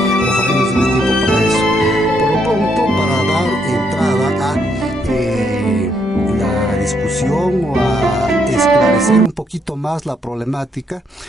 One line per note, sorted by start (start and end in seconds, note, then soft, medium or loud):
0.00 0.21 B1 medium
0.00 0.21 B2 medium
0.00 0.19 G3 medium
0.00 0.19 F4 medium
0.00 0.72 G4 medium
0.00 0.20 D5 medium
0.00 0.21 D6 loud
0.21 0.47 B1 medium
0.21 0.47 B2 medium
0.21 0.49 E6 loud
0.48 0.72 G3 medium
0.48 0.72 F4 medium
0.48 0.73 D5 medium
0.48 0.74 D6 medium
0.74 1.01 C2 medium
0.74 1.01 C3 medium
0.74 1.29 G4 medium
0.74 1.00 E6 medium
1.01 1.25 G3 medium
1.01 1.25 E4 medium
1.01 1.25 C5 medium
1.01 1.29 G6 medium
1.27 1.53 A1 medium
1.27 1.53 A2 medium
1.27 2.36 A4 medium
1.27 1.55 E6 loud
1.54 1.78 A3 soft
1.54 1.79 E4 soft
1.54 1.79 C5 soft
1.54 1.82 C6 loud
1.81 2.07 A1 medium
1.81 2.07 A2 soft
1.81 2.07 B5 medium
2.08 2.32 A3 soft
2.08 2.32 E4 soft
2.08 2.32 C5 medium
2.08 2.36 A5 medium
2.34 2.61 A1 medium
2.34 2.61 A2 medium
2.34 2.89 E4 medium
2.34 2.61 G5 medium
2.61 2.86 A3 soft
2.61 2.86 E4 soft
2.61 2.87 C5 medium
2.61 2.88 A5 medium
2.88 3.16 G1 medium
2.88 3.16 G2 medium
2.88 3.39 G4 medium
2.88 3.47 C6 medium
3.16 3.42 D4 soft
3.16 3.42 G4 soft
3.16 3.42 D5 soft
3.44 3.72 G1 medium
3.44 3.72 G2 soft
3.44 3.97 D4 medium
3.44 4.28 B5 medium
3.72 3.97 D4 soft
3.72 3.97 G4 soft
3.72 3.98 D5 soft
4.00 4.27 G1 soft
4.00 4.27 G2 soft
4.00 4.27 G4 medium
4.27 4.52 D4 soft
4.27 4.36 F4 medium
4.27 4.52 G4 soft
4.27 4.52 D5 medium
4.55 6.11 C2 soft
4.55 6.11 C3 soft
4.55 4.63 E4 medium
4.55 4.83 E5 medium
4.81 4.89 D4 medium
4.81 5.10 D5 medium
5.08 5.16 C4 medium
5.08 5.58 C4 soft
5.08 5.58 G4 soft
5.08 5.36 C5 medium
5.08 5.58 E5 soft
5.34 5.61 B3 medium
5.34 5.62 B4 medium
5.62 5.70 A3 medium
5.62 6.11 C4 soft
5.62 6.12 G4 soft
5.62 5.70 A4 medium
5.62 6.12 E5 soft
5.89 6.44 G3 medium
5.89 6.44 G4 medium
6.15 7.72 D2 medium
6.15 7.72 D3 soft
6.42 6.70 C4 medium
6.42 6.71 C5 medium
6.69 7.18 G3 soft
6.69 7.49 B3 medium
6.69 7.18 G4 soft
6.69 7.49 B4 medium
6.69 7.19 F5 soft
7.21 7.71 G3 soft
7.21 7.71 G4 soft
7.21 7.72 F5 soft
7.75 9.26 C2 medium
7.75 9.26 C3 medium
7.75 7.83 G4 medium
7.75 8.03 G5 medium
8.02 8.10 F4 medium
8.02 8.30 F5 medium
8.28 8.77 G3 soft
8.28 8.77 E4 soft
8.28 8.37 E4 medium
8.28 8.56 E5 medium
8.28 8.77 E5 medium
8.54 8.80 D4 medium
8.54 8.81 D5 medium
8.81 9.26 G3 medium
8.81 9.05 C4 loud
8.81 9.26 E4 soft
8.81 8.89 C5 medium
8.81 9.26 E5 medium
9.06 9.26 A3 medium
9.06 9.15 A4 medium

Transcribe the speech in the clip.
Ojalá y nos dé tiempo para eso. Por lo pronto, para dar entrada a eh, la discusión o a esclarecer un poquito más la problemática,